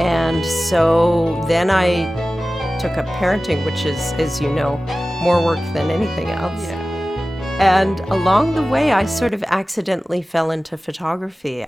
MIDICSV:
0, 0, Header, 1, 5, 480
1, 0, Start_track
1, 0, Key_signature, 3, "major"
1, 0, Tempo, 455581
1, 837, Time_signature, 4, 2, 24, 8
1, 9789, End_track
2, 0, Start_track
2, 0, Title_t, "Fiddle"
2, 0, Program_c, 0, 110
2, 0, Note_on_c, 0, 72, 93
2, 110, Note_off_c, 0, 72, 0
2, 130, Note_on_c, 0, 71, 115
2, 1054, Note_off_c, 0, 71, 0
2, 2036, Note_on_c, 0, 79, 98
2, 2263, Note_off_c, 0, 79, 0
2, 2270, Note_on_c, 0, 76, 92
2, 2504, Note_off_c, 0, 76, 0
2, 2515, Note_on_c, 0, 72, 105
2, 2738, Note_on_c, 0, 79, 100
2, 2754, Note_off_c, 0, 72, 0
2, 2981, Note_on_c, 0, 76, 99
2, 2996, Note_off_c, 0, 79, 0
2, 3210, Note_off_c, 0, 76, 0
2, 3217, Note_on_c, 0, 72, 98
2, 3471, Note_on_c, 0, 71, 113
2, 3486, Note_off_c, 0, 72, 0
2, 4867, Note_off_c, 0, 71, 0
2, 5143, Note_on_c, 0, 81, 127
2, 5865, Note_on_c, 0, 79, 107
2, 5881, Note_off_c, 0, 81, 0
2, 6099, Note_on_c, 0, 74, 94
2, 6114, Note_off_c, 0, 79, 0
2, 6322, Note_off_c, 0, 74, 0
2, 6328, Note_on_c, 0, 71, 111
2, 6572, Note_off_c, 0, 71, 0
2, 6586, Note_on_c, 0, 68, 81
2, 7035, Note_off_c, 0, 68, 0
2, 7076, Note_on_c, 0, 68, 83
2, 7560, Note_on_c, 0, 71, 96
2, 7576, Note_off_c, 0, 68, 0
2, 7796, Note_off_c, 0, 71, 0
2, 7804, Note_on_c, 0, 73, 103
2, 8246, Note_off_c, 0, 73, 0
2, 8547, Note_on_c, 0, 73, 100
2, 8789, Note_on_c, 0, 69, 96
2, 8805, Note_off_c, 0, 73, 0
2, 9020, Note_on_c, 0, 66, 92
2, 9035, Note_off_c, 0, 69, 0
2, 9493, Note_on_c, 0, 64, 79
2, 9509, Note_off_c, 0, 66, 0
2, 9789, Note_off_c, 0, 64, 0
2, 9789, End_track
3, 0, Start_track
3, 0, Title_t, "Twelve-string acoustic guitar"
3, 0, Program_c, 1, 25
3, 0, Note_on_c, 1, 59, 56
3, 0, Note_on_c, 1, 64, 61
3, 0, Note_on_c, 1, 68, 58
3, 0, Note_on_c, 1, 71, 58
3, 108, Note_off_c, 1, 71, 0
3, 115, Note_off_c, 1, 59, 0
3, 119, Note_off_c, 1, 68, 0
3, 120, Note_off_c, 1, 64, 0
3, 120, Note_on_c, 1, 71, 49
3, 132, Note_on_c, 1, 68, 47
3, 143, Note_on_c, 1, 64, 41
3, 345, Note_off_c, 1, 68, 0
3, 346, Note_off_c, 1, 64, 0
3, 347, Note_on_c, 1, 52, 75
3, 354, Note_off_c, 1, 71, 0
3, 355, Note_on_c, 1, 59, 77
3, 357, Note_on_c, 1, 68, 79
3, 359, Note_on_c, 1, 64, 86
3, 366, Note_on_c, 1, 71, 85
3, 574, Note_off_c, 1, 71, 0
3, 586, Note_off_c, 1, 68, 0
3, 587, Note_on_c, 1, 71, 50
3, 592, Note_off_c, 1, 52, 0
3, 596, Note_off_c, 1, 59, 0
3, 597, Note_off_c, 1, 64, 0
3, 598, Note_on_c, 1, 68, 47
3, 614, Note_on_c, 1, 64, 43
3, 823, Note_off_c, 1, 64, 0
3, 831, Note_off_c, 1, 71, 0
3, 834, Note_on_c, 1, 57, 79
3, 836, Note_on_c, 1, 64, 87
3, 837, Note_off_c, 1, 68, 0
3, 843, Note_on_c, 1, 69, 101
3, 853, Note_on_c, 1, 73, 91
3, 1075, Note_off_c, 1, 57, 0
3, 1075, Note_off_c, 1, 73, 0
3, 1076, Note_off_c, 1, 64, 0
3, 1079, Note_off_c, 1, 69, 0
3, 1087, Note_on_c, 1, 73, 58
3, 1101, Note_on_c, 1, 69, 56
3, 1113, Note_on_c, 1, 64, 45
3, 1317, Note_off_c, 1, 64, 0
3, 1319, Note_off_c, 1, 69, 0
3, 1321, Note_off_c, 1, 73, 0
3, 1329, Note_on_c, 1, 57, 85
3, 1330, Note_on_c, 1, 64, 86
3, 1332, Note_on_c, 1, 69, 87
3, 1337, Note_on_c, 1, 73, 100
3, 1543, Note_off_c, 1, 73, 0
3, 1556, Note_on_c, 1, 73, 58
3, 1562, Note_off_c, 1, 57, 0
3, 1562, Note_off_c, 1, 64, 0
3, 1563, Note_off_c, 1, 69, 0
3, 1574, Note_on_c, 1, 69, 53
3, 1584, Note_on_c, 1, 64, 50
3, 1795, Note_off_c, 1, 73, 0
3, 1796, Note_off_c, 1, 64, 0
3, 1804, Note_off_c, 1, 69, 0
3, 1806, Note_on_c, 1, 57, 66
3, 1809, Note_on_c, 1, 64, 63
3, 1827, Note_on_c, 1, 69, 71
3, 1827, Note_on_c, 1, 73, 71
3, 2028, Note_off_c, 1, 73, 0
3, 2040, Note_off_c, 1, 57, 0
3, 2040, Note_off_c, 1, 69, 0
3, 2041, Note_off_c, 1, 64, 0
3, 2041, Note_on_c, 1, 73, 52
3, 2053, Note_on_c, 1, 69, 46
3, 2061, Note_on_c, 1, 64, 43
3, 2277, Note_off_c, 1, 73, 0
3, 2279, Note_off_c, 1, 64, 0
3, 2283, Note_off_c, 1, 69, 0
3, 2290, Note_on_c, 1, 57, 83
3, 2292, Note_on_c, 1, 64, 85
3, 2301, Note_on_c, 1, 69, 95
3, 2302, Note_on_c, 1, 73, 87
3, 2499, Note_off_c, 1, 73, 0
3, 2509, Note_off_c, 1, 69, 0
3, 2512, Note_on_c, 1, 73, 54
3, 2521, Note_off_c, 1, 57, 0
3, 2521, Note_on_c, 1, 69, 48
3, 2523, Note_off_c, 1, 64, 0
3, 2538, Note_on_c, 1, 64, 47
3, 2752, Note_off_c, 1, 73, 0
3, 2752, Note_on_c, 1, 47, 83
3, 2757, Note_off_c, 1, 69, 0
3, 2757, Note_on_c, 1, 54, 76
3, 2757, Note_on_c, 1, 59, 90
3, 2761, Note_off_c, 1, 64, 0
3, 2765, Note_on_c, 1, 66, 82
3, 2766, Note_on_c, 1, 62, 88
3, 2769, Note_on_c, 1, 73, 90
3, 2972, Note_off_c, 1, 73, 0
3, 2984, Note_off_c, 1, 66, 0
3, 2984, Note_on_c, 1, 73, 54
3, 2990, Note_off_c, 1, 62, 0
3, 2992, Note_off_c, 1, 47, 0
3, 2994, Note_off_c, 1, 59, 0
3, 2995, Note_off_c, 1, 54, 0
3, 2997, Note_on_c, 1, 66, 51
3, 3003, Note_on_c, 1, 62, 47
3, 3011, Note_on_c, 1, 59, 43
3, 3222, Note_off_c, 1, 59, 0
3, 3226, Note_off_c, 1, 62, 0
3, 3228, Note_off_c, 1, 66, 0
3, 3228, Note_off_c, 1, 73, 0
3, 3230, Note_on_c, 1, 54, 82
3, 3231, Note_on_c, 1, 47, 84
3, 3235, Note_on_c, 1, 59, 79
3, 3238, Note_on_c, 1, 62, 90
3, 3241, Note_on_c, 1, 66, 82
3, 3245, Note_on_c, 1, 73, 89
3, 3459, Note_off_c, 1, 73, 0
3, 3470, Note_off_c, 1, 62, 0
3, 3471, Note_off_c, 1, 47, 0
3, 3471, Note_off_c, 1, 54, 0
3, 3471, Note_off_c, 1, 66, 0
3, 3472, Note_on_c, 1, 73, 56
3, 3473, Note_off_c, 1, 59, 0
3, 3483, Note_on_c, 1, 62, 45
3, 3484, Note_on_c, 1, 66, 52
3, 3493, Note_on_c, 1, 59, 43
3, 3711, Note_off_c, 1, 73, 0
3, 3717, Note_off_c, 1, 62, 0
3, 3717, Note_off_c, 1, 66, 0
3, 3718, Note_off_c, 1, 59, 0
3, 3730, Note_on_c, 1, 59, 56
3, 3739, Note_on_c, 1, 62, 63
3, 3742, Note_on_c, 1, 66, 59
3, 3744, Note_on_c, 1, 73, 67
3, 3941, Note_off_c, 1, 73, 0
3, 3952, Note_off_c, 1, 66, 0
3, 3954, Note_on_c, 1, 73, 57
3, 3960, Note_off_c, 1, 59, 0
3, 3960, Note_off_c, 1, 62, 0
3, 3965, Note_on_c, 1, 66, 50
3, 3972, Note_on_c, 1, 62, 50
3, 3973, Note_on_c, 1, 59, 45
3, 4187, Note_off_c, 1, 59, 0
3, 4187, Note_off_c, 1, 62, 0
3, 4192, Note_off_c, 1, 73, 0
3, 4192, Note_on_c, 1, 47, 92
3, 4193, Note_on_c, 1, 54, 101
3, 4195, Note_off_c, 1, 66, 0
3, 4200, Note_on_c, 1, 59, 92
3, 4200, Note_on_c, 1, 62, 95
3, 4208, Note_on_c, 1, 66, 103
3, 4210, Note_on_c, 1, 73, 108
3, 4426, Note_off_c, 1, 73, 0
3, 4430, Note_off_c, 1, 66, 0
3, 4431, Note_off_c, 1, 47, 0
3, 4432, Note_off_c, 1, 54, 0
3, 4435, Note_off_c, 1, 59, 0
3, 4435, Note_off_c, 1, 62, 0
3, 4439, Note_on_c, 1, 73, 60
3, 4443, Note_on_c, 1, 66, 58
3, 4456, Note_on_c, 1, 62, 50
3, 4462, Note_on_c, 1, 59, 52
3, 4657, Note_off_c, 1, 59, 0
3, 4663, Note_off_c, 1, 62, 0
3, 4665, Note_on_c, 1, 47, 85
3, 4665, Note_on_c, 1, 54, 82
3, 4668, Note_off_c, 1, 66, 0
3, 4669, Note_on_c, 1, 59, 91
3, 4670, Note_off_c, 1, 73, 0
3, 4675, Note_on_c, 1, 62, 97
3, 4681, Note_on_c, 1, 66, 99
3, 4683, Note_on_c, 1, 73, 106
3, 4897, Note_off_c, 1, 73, 0
3, 4903, Note_off_c, 1, 66, 0
3, 4907, Note_off_c, 1, 47, 0
3, 4907, Note_off_c, 1, 54, 0
3, 4909, Note_off_c, 1, 59, 0
3, 4909, Note_on_c, 1, 73, 59
3, 4912, Note_off_c, 1, 62, 0
3, 4916, Note_on_c, 1, 66, 61
3, 4927, Note_on_c, 1, 62, 56
3, 4931, Note_on_c, 1, 59, 51
3, 5126, Note_off_c, 1, 62, 0
3, 5126, Note_off_c, 1, 66, 0
3, 5127, Note_off_c, 1, 59, 0
3, 5130, Note_on_c, 1, 47, 84
3, 5131, Note_off_c, 1, 73, 0
3, 5131, Note_on_c, 1, 54, 89
3, 5138, Note_on_c, 1, 66, 76
3, 5139, Note_on_c, 1, 59, 83
3, 5139, Note_on_c, 1, 62, 91
3, 5143, Note_on_c, 1, 73, 88
3, 5365, Note_off_c, 1, 73, 0
3, 5372, Note_off_c, 1, 66, 0
3, 5374, Note_off_c, 1, 62, 0
3, 5377, Note_on_c, 1, 73, 52
3, 5380, Note_off_c, 1, 47, 0
3, 5380, Note_off_c, 1, 54, 0
3, 5384, Note_off_c, 1, 59, 0
3, 5385, Note_on_c, 1, 66, 51
3, 5387, Note_on_c, 1, 62, 50
3, 5399, Note_on_c, 1, 59, 43
3, 5607, Note_off_c, 1, 59, 0
3, 5614, Note_off_c, 1, 62, 0
3, 5618, Note_off_c, 1, 66, 0
3, 5620, Note_on_c, 1, 59, 59
3, 5623, Note_off_c, 1, 73, 0
3, 5626, Note_on_c, 1, 62, 64
3, 5631, Note_on_c, 1, 66, 64
3, 5640, Note_on_c, 1, 73, 69
3, 5850, Note_off_c, 1, 73, 0
3, 5861, Note_off_c, 1, 66, 0
3, 5863, Note_on_c, 1, 73, 54
3, 5865, Note_off_c, 1, 59, 0
3, 5868, Note_off_c, 1, 62, 0
3, 5873, Note_on_c, 1, 66, 56
3, 5883, Note_on_c, 1, 62, 50
3, 5893, Note_on_c, 1, 59, 43
3, 6099, Note_off_c, 1, 59, 0
3, 6106, Note_off_c, 1, 62, 0
3, 6106, Note_off_c, 1, 73, 0
3, 6108, Note_on_c, 1, 47, 78
3, 6111, Note_off_c, 1, 66, 0
3, 6112, Note_on_c, 1, 59, 85
3, 6114, Note_on_c, 1, 54, 84
3, 6119, Note_on_c, 1, 62, 90
3, 6126, Note_on_c, 1, 73, 91
3, 6130, Note_on_c, 1, 66, 85
3, 6339, Note_off_c, 1, 73, 0
3, 6348, Note_off_c, 1, 66, 0
3, 6349, Note_off_c, 1, 47, 0
3, 6351, Note_off_c, 1, 59, 0
3, 6351, Note_off_c, 1, 62, 0
3, 6352, Note_off_c, 1, 54, 0
3, 6352, Note_on_c, 1, 73, 52
3, 6360, Note_on_c, 1, 66, 52
3, 6363, Note_on_c, 1, 62, 46
3, 6373, Note_on_c, 1, 59, 41
3, 6580, Note_off_c, 1, 59, 0
3, 6588, Note_on_c, 1, 40, 82
3, 6588, Note_on_c, 1, 56, 77
3, 6589, Note_off_c, 1, 62, 0
3, 6591, Note_off_c, 1, 73, 0
3, 6593, Note_on_c, 1, 59, 73
3, 6594, Note_on_c, 1, 52, 74
3, 6595, Note_off_c, 1, 66, 0
3, 6599, Note_on_c, 1, 64, 84
3, 6605, Note_on_c, 1, 68, 81
3, 6811, Note_off_c, 1, 68, 0
3, 6823, Note_off_c, 1, 64, 0
3, 6824, Note_on_c, 1, 68, 51
3, 6825, Note_off_c, 1, 59, 0
3, 6829, Note_off_c, 1, 40, 0
3, 6829, Note_off_c, 1, 56, 0
3, 6832, Note_off_c, 1, 52, 0
3, 6835, Note_on_c, 1, 64, 43
3, 6837, Note_on_c, 1, 59, 43
3, 6846, Note_on_c, 1, 56, 42
3, 7064, Note_off_c, 1, 59, 0
3, 7066, Note_off_c, 1, 56, 0
3, 7067, Note_off_c, 1, 68, 0
3, 7070, Note_on_c, 1, 40, 74
3, 7073, Note_off_c, 1, 64, 0
3, 7073, Note_on_c, 1, 52, 74
3, 7077, Note_on_c, 1, 59, 78
3, 7079, Note_on_c, 1, 56, 72
3, 7084, Note_on_c, 1, 64, 86
3, 7088, Note_on_c, 1, 68, 78
3, 7284, Note_off_c, 1, 68, 0
3, 7288, Note_off_c, 1, 64, 0
3, 7296, Note_on_c, 1, 68, 51
3, 7298, Note_off_c, 1, 59, 0
3, 7301, Note_on_c, 1, 64, 44
3, 7308, Note_off_c, 1, 56, 0
3, 7310, Note_on_c, 1, 59, 42
3, 7311, Note_off_c, 1, 40, 0
3, 7312, Note_off_c, 1, 52, 0
3, 7321, Note_on_c, 1, 56, 37
3, 7531, Note_off_c, 1, 56, 0
3, 7544, Note_off_c, 1, 59, 0
3, 7544, Note_off_c, 1, 68, 0
3, 7544, Note_on_c, 1, 56, 56
3, 7546, Note_off_c, 1, 64, 0
3, 7556, Note_on_c, 1, 59, 52
3, 7571, Note_on_c, 1, 64, 60
3, 7577, Note_on_c, 1, 68, 62
3, 7783, Note_off_c, 1, 68, 0
3, 7787, Note_off_c, 1, 64, 0
3, 7788, Note_off_c, 1, 56, 0
3, 7794, Note_off_c, 1, 59, 0
3, 7795, Note_on_c, 1, 68, 49
3, 7800, Note_on_c, 1, 64, 47
3, 7808, Note_on_c, 1, 59, 45
3, 7817, Note_on_c, 1, 56, 40
3, 8019, Note_off_c, 1, 56, 0
3, 8020, Note_off_c, 1, 59, 0
3, 8022, Note_off_c, 1, 64, 0
3, 8027, Note_off_c, 1, 68, 0
3, 8031, Note_on_c, 1, 56, 72
3, 8033, Note_on_c, 1, 40, 74
3, 8033, Note_on_c, 1, 59, 73
3, 8034, Note_on_c, 1, 64, 80
3, 8037, Note_on_c, 1, 52, 78
3, 8040, Note_on_c, 1, 68, 90
3, 8254, Note_off_c, 1, 68, 0
3, 8263, Note_off_c, 1, 64, 0
3, 8266, Note_on_c, 1, 68, 50
3, 8273, Note_off_c, 1, 40, 0
3, 8273, Note_off_c, 1, 56, 0
3, 8273, Note_off_c, 1, 59, 0
3, 8275, Note_off_c, 1, 52, 0
3, 8275, Note_on_c, 1, 64, 46
3, 8284, Note_on_c, 1, 59, 46
3, 8287, Note_on_c, 1, 56, 38
3, 8487, Note_on_c, 1, 45, 72
3, 8490, Note_off_c, 1, 56, 0
3, 8492, Note_off_c, 1, 64, 0
3, 8494, Note_on_c, 1, 57, 80
3, 8496, Note_off_c, 1, 59, 0
3, 8500, Note_on_c, 1, 61, 78
3, 8504, Note_off_c, 1, 68, 0
3, 8505, Note_on_c, 1, 64, 84
3, 8509, Note_on_c, 1, 69, 79
3, 8716, Note_off_c, 1, 69, 0
3, 8729, Note_off_c, 1, 64, 0
3, 8729, Note_on_c, 1, 69, 51
3, 8738, Note_off_c, 1, 61, 0
3, 8742, Note_off_c, 1, 45, 0
3, 8742, Note_on_c, 1, 64, 43
3, 8745, Note_off_c, 1, 57, 0
3, 8751, Note_on_c, 1, 61, 42
3, 8982, Note_off_c, 1, 61, 0
3, 8983, Note_off_c, 1, 69, 0
3, 8986, Note_off_c, 1, 64, 0
3, 8986, Note_on_c, 1, 45, 68
3, 8992, Note_on_c, 1, 57, 78
3, 8994, Note_on_c, 1, 61, 80
3, 8999, Note_on_c, 1, 64, 77
3, 9010, Note_on_c, 1, 69, 92
3, 9214, Note_off_c, 1, 69, 0
3, 9226, Note_on_c, 1, 69, 43
3, 9229, Note_off_c, 1, 64, 0
3, 9231, Note_off_c, 1, 45, 0
3, 9235, Note_off_c, 1, 57, 0
3, 9236, Note_off_c, 1, 61, 0
3, 9242, Note_on_c, 1, 64, 42
3, 9248, Note_on_c, 1, 61, 43
3, 9462, Note_off_c, 1, 61, 0
3, 9469, Note_on_c, 1, 57, 53
3, 9472, Note_off_c, 1, 69, 0
3, 9474, Note_off_c, 1, 64, 0
3, 9474, Note_on_c, 1, 61, 50
3, 9487, Note_on_c, 1, 64, 58
3, 9489, Note_on_c, 1, 69, 62
3, 9688, Note_off_c, 1, 69, 0
3, 9699, Note_off_c, 1, 64, 0
3, 9700, Note_on_c, 1, 69, 52
3, 9709, Note_off_c, 1, 61, 0
3, 9711, Note_on_c, 1, 64, 50
3, 9714, Note_off_c, 1, 57, 0
3, 9722, Note_on_c, 1, 61, 45
3, 9789, Note_off_c, 1, 61, 0
3, 9789, Note_off_c, 1, 64, 0
3, 9789, Note_off_c, 1, 69, 0
3, 9789, End_track
4, 0, Start_track
4, 0, Title_t, "Clean electric guitar"
4, 0, Program_c, 2, 27
4, 0, Note_on_c, 2, 52, 64
4, 0, Note_on_c, 2, 68, 69
4, 114, Note_on_c, 2, 59, 68
4, 115, Note_off_c, 2, 52, 0
4, 344, Note_off_c, 2, 68, 0
4, 818, Note_off_c, 2, 59, 0
4, 2025, Note_on_c, 2, 57, 68
4, 2748, Note_off_c, 2, 57, 0
4, 8267, Note_on_c, 2, 71, 72
4, 8511, Note_off_c, 2, 71, 0
4, 9703, Note_on_c, 2, 57, 61
4, 9789, Note_off_c, 2, 57, 0
4, 9789, End_track
5, 0, Start_track
5, 0, Title_t, "Picked electric bass"
5, 0, Program_c, 3, 34
5, 0, Note_on_c, 3, 35, 100
5, 306, Note_off_c, 3, 35, 0
5, 364, Note_on_c, 3, 40, 81
5, 784, Note_off_c, 3, 40, 0
5, 832, Note_on_c, 3, 33, 101
5, 1680, Note_off_c, 3, 33, 0
5, 1802, Note_on_c, 3, 40, 92
5, 2222, Note_off_c, 3, 40, 0
5, 2263, Note_on_c, 3, 34, 89
5, 2691, Note_off_c, 3, 34, 0
5, 2756, Note_on_c, 3, 35, 96
5, 3601, Note_off_c, 3, 35, 0
5, 3700, Note_on_c, 3, 42, 97
5, 4128, Note_off_c, 3, 42, 0
5, 4185, Note_on_c, 3, 35, 87
5, 4611, Note_off_c, 3, 35, 0
5, 4651, Note_on_c, 3, 35, 108
5, 5506, Note_off_c, 3, 35, 0
5, 5618, Note_on_c, 3, 42, 97
5, 6047, Note_off_c, 3, 42, 0
5, 6102, Note_on_c, 3, 42, 86
5, 6321, Note_off_c, 3, 42, 0
5, 6332, Note_on_c, 3, 40, 84
5, 6556, Note_off_c, 3, 40, 0
5, 6577, Note_on_c, 3, 40, 98
5, 7431, Note_off_c, 3, 40, 0
5, 7545, Note_on_c, 3, 35, 90
5, 7973, Note_off_c, 3, 35, 0
5, 8022, Note_on_c, 3, 40, 84
5, 8451, Note_off_c, 3, 40, 0
5, 8515, Note_on_c, 3, 33, 93
5, 9365, Note_off_c, 3, 33, 0
5, 9488, Note_on_c, 3, 40, 91
5, 9789, Note_off_c, 3, 40, 0
5, 9789, End_track
0, 0, End_of_file